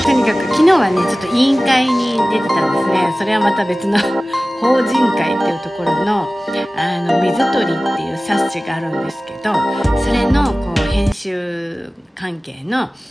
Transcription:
Already playing: nylon-string guitar G3 A#3 E4
0.05 tonewheel organ G3 A#3 D4 A#4, analog synth pad G4 D5 A#5, synth bell A#5, downlifter
0.51 synth bell C6
0.97 tonewheel organ G3 A#3 D4 A#4, synth bell D6
1.58 tonewheel organ G3 A#3 D4 A#4
1.88 synth bell C6
2.19 tonewheel organ G3 A#3 D4 A#4, synth bell A#5
2.49 tonewheel organ G3 C4 E4 A#4, analog synth pad E4 C5, synth bell C6
2.95 synth bell A#5
3.41 tonewheel organ G3 C4 E4 A#4, synth bell A#5
4.03 tonewheel organ G3 C4 E4 A#4
4.33 synth bell C6
4.64 tonewheel organ G3 C4 E4 A#4, synth bell C6
4.94 tonewheel organ G3 A#3 D4 A#4, analog synth pad G4 D5, synth bell A#5
5.40 synth bell G5
5.86 tonewheel organ G3 A#3 D4 A#4, synth bell A#5
6.47 tonewheel organ G3 A#3 D4 A#4
6.78 synth bell G5
7.09 tonewheel organ G3 A#3 D4 A#4, synth bell F5
7.39 tonewheel organ G3 C4 E4 A#4, analog synth pad E4 C5 A#5, synth bell G5
7.86 synth bell G5
8.31 tonewheel organ G3 C4 E4 A#4, synth bell G5
8.93 tonewheel organ G3 C4 E4 A#4
9.54 tonewheel organ G3 C4 E4 A#4, synth bell A#5
9.84 808-style bass G1, nylon-string guitar G2, tonewheel organ G3 A#3 D4 A#4, analog synth pad G4 D5, kick, closed hi-hat
10.15 nylon-string guitar G3
10.30 808-style bass G1, kick
10.46 nylon-string guitar A#3, closed hi-hat
10.76 808-style bass F1, tonewheel organ G3 A#3 D4 A#4, nylon-string guitar D4, snare
10.91 kick
11.07 808-style bass G1, nylon-string guitar D3, kick, closed hi-hat

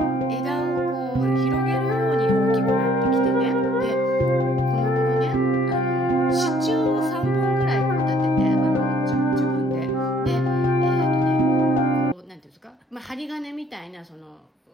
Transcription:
0.01 handpan C4 G5
0.21 handpan C5
0.39 duduk F4
0.59 handpan F5
0.77 handpan C5
1.15 handpan C3 C4, duduk G4
1.35 handpan G5
1.54 handpan C3 G5
1.74 handpan C5
1.90 duduk A4, handpan G5
2.12 handpan G5
2.29 handpan G3 C4
2.50 handpan F5
2.68 duduk A#4, handpan C5 G5
3.05 handpan C4 G5
3.25 handpan G4
3.64 handpan C5
3.81 handpan G4, duduk C5
4.20 handpan C3 F4
4.40 handpan G5
4.58 handpan C3 G5
4.78 duduk A4, handpan F5
4.96 handpan G5
5.16 handpan G5
5.26 duduk A4
5.33 handpan C4 F4, duduk G4
5.54 handpan G5
5.71 duduk F4, handpan F5 G5
6.09 handpan C4 G5
6.29 handpan C5
6.48 duduk D#4
6.68 handpan F5
6.86 handpan C5
7.23 handpan C3 C4, duduk G4
7.43 handpan G5
7.61 handpan C3 G5
7.81 handpan C5
7.91 duduk F4
7.98 duduk D#4, handpan G5
8.20 handpan G5
8.37 handpan G3 C4
8.57 handpan F5
8.75 duduk D4, handpan C5 G5
9.12 handpan C4 G5
9.33 handpan G4
9.71 handpan C5
9.89 duduk C4, handpan G4
10.26 handpan C3 F4, duduk F4
10.46 handpan G5
10.64 handpan C3 G5
10.83 handpan F5
11.02 duduk D#4, handpan G5
11.22 handpan G5
11.39 handpan C4 F4
11.59 handpan G5
11.76 duduk D4, handpan F5 G5

